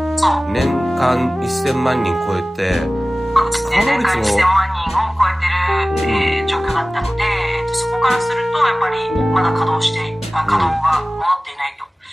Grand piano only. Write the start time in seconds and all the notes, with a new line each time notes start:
Already playing: D#3 A#3 C4 G4 D5
0.56 F3 G#3 C4 D#4
0.61 F4
2.69 D3 G#3 A#3 C4
2.75 G4
5.90 D#3 G3
5.95 A#3 D4
6.01 F4
9.10 D#3
9.15 A3 C4
9.21 G5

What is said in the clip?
年間1000万人超えて、そうですね。年間1000万人を超え稼働率もて る、えー状況だったので、えっと、そこからすると、やっぱりまだ稼働して、あ稼働が戻っていないと。